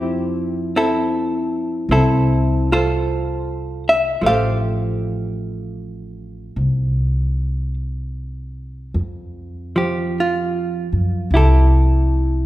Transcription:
Already playing: upright bass F2, hollow-body jazz guitar F3 C4 E4 G4
0.76 hollow-body jazz guitar C4 E4 A4
1.89 upright bass C2, hollow-body jazz guitar C4 E4 A4
2.72 hollow-body jazz guitar F4 A4 C5
3.89 hollow-body jazz guitar E5
4.21 upright bass A1, hollow-body jazz guitar F3 A3
4.26 hollow-body jazz guitar G4 A4 C5 F5
6.56 upright bass C2
8.94 upright bass F2
9.76 hollow-body jazz guitar F3 G4
10.20 hollow-body jazz guitar F4
10.92 upright bass F#2
11.31 upright bass C2, hollow-body jazz guitar E4
11.35 hollow-body jazz guitar G4 A4

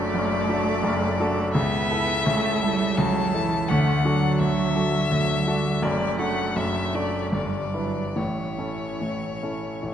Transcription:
Already playing: grand piano F#1 F#2 D4 F#4 A4, cello A3, violin D5
0.14 grand piano F#1 F#2
0.49 grand piano D4 F#4 A4
0.83 grand piano F#1 F#2
1.20 grand piano D4 F#4 A4
1.54 grand piano C#2 C#3, cello B3, violin E5
1.91 grand piano E4 A4
2.25 grand piano C#2 C#3, cello A3
2.62 cello G3, grand piano E4 A4
2.97 grand piano C#2 C#3, cello F#3, violin A5
3.34 cello E3, grand piano E4 A4
3.69 grand piano D2 D3, cello A3, violin F#5
4.04 cello F#3, grand piano D4 F#4 A4
4.39 grand piano D2 D3, violin E5
4.75 grand piano D4 F#4 A4
5.10 grand piano D2 D3, cello F#3
5.46 cello G3, grand piano D4 F#4 A4
5.82 grand piano F#1 F#2, cello A3, violin D5
6.19 grand piano D4 F#4 A4, violin F#5
6.56 grand piano F#1 F#2, cello A3, violin E5
6.94 grand piano D4 F#4 A4, violin D5
7.32 grand piano G1 G2, cello G3, violin D5
7.74 cello F#3, grand piano D4 E4 B4
8.16 grand piano A1 A2, cello E3, violin C#5
8.58 grand piano C#4 E4 A4
9.01 grand piano A1 A2
9.43 grand piano C#4 E4 A4
9.83 grand piano A1 A2

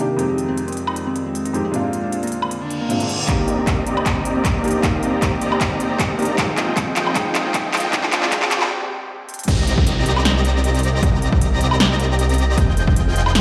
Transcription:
Already playing: ambient pad D#3 C4 A#4 D5
0.00 felt piano C3 A#3 D4 D#4 G4
0.17 felt piano F2 G#3 C4 D#4 G4, ambient pad G#3 F4, closed hi-hat
0.29 harp D#4
0.38 closed hi-hat
0.48 harp C4
0.57 closed hi-hat
0.68 harp C4, closed hi-hat
0.72 closed hi-hat
0.77 closed hi-hat
0.87 harp D#4, high woodblock
0.96 closed hi-hat
1.07 harp C4
1.16 closed hi-hat
1.26 harp C4
1.35 closed hi-hat
1.45 harp D#4, closed hi-hat
1.53 felt piano F2 G#3 C4 D#4 G4, closed hi-hat
1.65 harp C4
1.72 felt piano A#2 G#3 C4 D4, ambient pad D3 A#3 G#4, closed hi-hat
1.76 felt piano F4
1.84 harp A#3
1.93 closed hi-hat
2.03 harp D4
2.12 closed hi-hat
2.23 harp A#3, closed hi-hat
2.27 closed hi-hat
2.32 closed hi-hat
2.42 harp A#3, high woodblock
2.51 closed hi-hat, reverse cymbal
2.61 harp D4
2.71 closed hi-hat
2.81 harp A#3
2.89 felt piano A#2 G#3 C4 D4 F4, closed hi-hat
2.99 felt piano A#2 G#3 C4 D4 F4, harp A#3, closed hi-hat
3.09 closed hi-hat
3.19 harp D4
3.26 detuned saw bass C2, felt piano A#3 D#4, ambient pad A#3, supersaw synth C4 G4 D5 D#5 A#5, kick, clap, closed hi-hat, riser
3.30 felt piano G4
3.39 harp A#3
3.48 closed hi-hat
3.58 harp C4
3.67 kick, clap, closed hi-hat
3.78 harp A#3
3.86 detuned saw bass C2, supersaw synth C4 G4 D5 D#5 A#5, closed hi-hat
3.97 harp A#3, high woodblock
4.06 kick, clap, closed hi-hat
4.17 harp C4
4.25 closed hi-hat
4.36 harp A#3
4.45 kick, clap, closed hi-hat
4.55 harp A#3
4.63 felt piano A#3 D4 D#4 G4, closed hi-hat
4.68 closed hi-hat
4.71 harp C4, closed hi-hat
4.81 detuned saw bass C2, felt piano A#3 D#4, supersaw synth C4 G4 D5 D#5 A#5, kick, clap, closed hi-hat
4.85 felt piano G4
4.94 harp A#3
5.03 closed hi-hat
5.13 harp A#3
5.22 kick, clap, closed hi-hat
5.32 harp C4
5.41 detuned saw bass C2, supersaw synth C4 G4 D5 D#5 A#5, closed hi-hat
5.52 harp A#3, high woodblock
5.61 kick, clap, closed hi-hat
5.71 harp A#3
5.80 closed hi-hat
5.91 harp C4
5.99 kick, clap, closed hi-hat
6.10 harp A#3
6.18 felt piano A#3 D4 D#4 G4, closed hi-hat
6.22 closed hi-hat
6.25 harp A#3, closed hi-hat
6.36 detuned saw bass F1, ambient pad D#3 G#3 F4, supersaw synth F3 F4 G#4 D#5 G5, felt piano G#3 C4 D#4 G5, kick, clap, closed hi-hat
6.49 harp D#4
6.57 clap, closed hi-hat
6.68 harp C4
6.77 kick, clap, closed hi-hat
6.87 harp C4
6.96 detuned saw bass F1, supersaw synth F3 F4 G#4 D#5 G5, clap, closed hi-hat
7.07 harp D#4, high woodblock
7.14 detuned saw bass F1, supersaw synth F3 F4 G#4 D#5 G5, felt piano G#3 C4 D#4 G5, kick, clap, closed hi-hat
7.26 harp D#4
7.35 clap, closed hi-hat
7.45 harp C4
7.54 kick, clap, closed hi-hat
7.65 harp C4
7.74 detuned saw bass F1, supersaw synth F3 F4 G#4 D#5 G5, clap, closed hi-hat
7.77 closed hi-hat
7.80 closed hi-hat
7.84 harp D#4
7.91 detuned saw bass A#1, ambient pad D3 G#3 A#3, supersaw synth F3 F4 G#4 D5 G5, felt piano G#3 C4 D4, kick, clap, closed hi-hat
7.95 felt piano G5
8.03 harp D4, clap
8.12 clap, closed hi-hat
8.23 harp C4, clap
8.30 detuned saw bass A#1, supersaw synth F3 F4 G#4 D5 G5, felt piano G#3 C4 D4 G5, kick, clap, closed hi-hat
8.42 clap
8.51 clap, closed hi-hat
8.62 harp C4, clap, high woodblock
9.29 closed hi-hat
9.34 closed hi-hat
9.39 closed hi-hat
9.44 closed hi-hat
9.48 detuned saw bass C2, supersaw synth C4 G4 D5 D#5 A#5, digital synth lead A#6, kick, closed hi-hat, crash, downlifter
9.67 closed hi-hat
9.78 kick
9.87 closed hi-hat
10.06 detuned saw bass C2, supersaw synth C4 G4 D5 D#5 A#5, digital synth lead A#6, closed hi-hat
10.16 high woodblock
10.25 snare, closed hi-hat
10.45 closed hi-hat
10.64 closed hi-hat
10.75 closed hi-hat
10.79 closed hi-hat
10.83 closed hi-hat
11.03 detuned saw bass C2, supersaw synth C4 G4 D5 D#5 A#5, digital synth lead A#6, kick, closed hi-hat
11.22 closed hi-hat
11.32 kick
11.41 closed hi-hat
11.61 detuned saw bass C2, supersaw synth C4 G4 D5 D#5 A#5, digital synth lead A#6, closed hi-hat
11.71 high woodblock
11.80 snare, closed hi-hat
12.00 closed hi-hat
12.19 closed hi-hat
12.29 closed hi-hat
12.34 closed hi-hat
12.38 closed hi-hat
12.58 detuned saw bass F1, supersaw synth F3 F4 G#4 D#5 G5, digital synth lead G6, kick, closed hi-hat
12.77 closed hi-hat
12.87 kick
12.96 closed hi-hat
13.16 detuned saw bass F1, supersaw synth F3 F4 G#4 D#5 G5, digital synth lead G6, closed hi-hat
13.26 high woodblock
13.35 snare, closed hi-hat

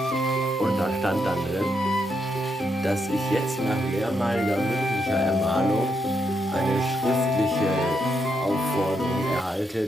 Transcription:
Already playing: flute D6
0.11 cello C3, felt piano C4, vibraphone C5, flute C6
0.36 felt piano G4
0.61 cello G2, felt piano C4, flute B5
0.86 felt piano G4, flute A5
1.11 cello C3, felt piano C4, flute B5
1.36 felt piano G4, flute B5
1.59 cello G2, felt piano C4, flute C6
1.74 flute B5
1.85 felt piano G4
2.09 cello C3, felt piano C4, flute A5
2.35 felt piano G4
2.60 cello G2, felt piano C4, flute G5
2.71 flute G5
2.85 felt piano G4
3.08 cello C3, felt piano C4, flute A5
3.33 felt piano G4
3.58 cello C3, felt piano C4, flute G5
3.83 felt piano G4
4.08 cello G2, felt piano C4
4.32 felt piano G4, flute F5
4.56 cello C3, felt piano C4, flute G5
4.82 felt piano G4
5.06 cello G2, felt piano C4, vibraphone E5
5.30 felt piano G4
5.55 cello C3, felt piano C4, vibraphone G5
5.80 felt piano G4
6.04 cello G2, felt piano C4
6.28 felt piano G4
6.47 vibraphone G#5
6.54 cello C3, felt piano C4, vibraphone A5
6.78 felt piano G4, vibraphone G5
7.03 cello C3, felt piano B3, vibraphone E5, flute A5
7.27 felt piano G4
7.51 cello D3, felt piano B3
7.75 felt piano G4, flute B5
8.01 cello C3, felt piano B3
8.24 felt piano G4, flute C6
8.48 cello D3, felt piano B3, flute B5
8.74 felt piano G4
8.97 cello C3, felt piano B3, flute B5
9.23 felt piano G4, flute C6

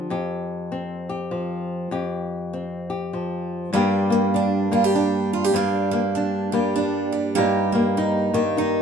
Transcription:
Already playing: nylon-string guitar F3 G4
0.10 nylon-string guitar F2 G4
0.72 nylon-string guitar C4
1.09 nylon-string guitar G4
1.31 nylon-string guitar F3
1.91 nylon-string guitar F2 G4
2.53 nylon-string guitar C4
2.90 nylon-string guitar G4
3.13 nylon-string guitar F3
3.73 nylon-string guitar G2 G3 A#3 D4 G4
4.10 nylon-string guitar A#3
4.34 nylon-string guitar D4
4.71 nylon-string guitar G3 A#3, steel-string acoustic guitar F4
4.84 steel-string acoustic guitar G4
4.95 nylon-string guitar D4
5.33 steel-string acoustic guitar F4
5.44 steel-string acoustic guitar G4
5.54 nylon-string guitar G2 D4, steel-string acoustic guitar A#3 G4
5.93 nylon-string guitar A#3
6.17 nylon-string guitar D4
6.52 nylon-string guitar G3 A#3, steel-string acoustic guitar G4
6.78 nylon-string guitar D4
7.12 steel-string acoustic guitar G4
7.35 nylon-string guitar G2 D#4, steel-string acoustic guitar A#3 G4
7.75 nylon-string guitar A#3
7.98 nylon-string guitar D#4
8.34 nylon-string guitar D#3 A#3, steel-string acoustic guitar G4
8.57 nylon-string guitar D#4

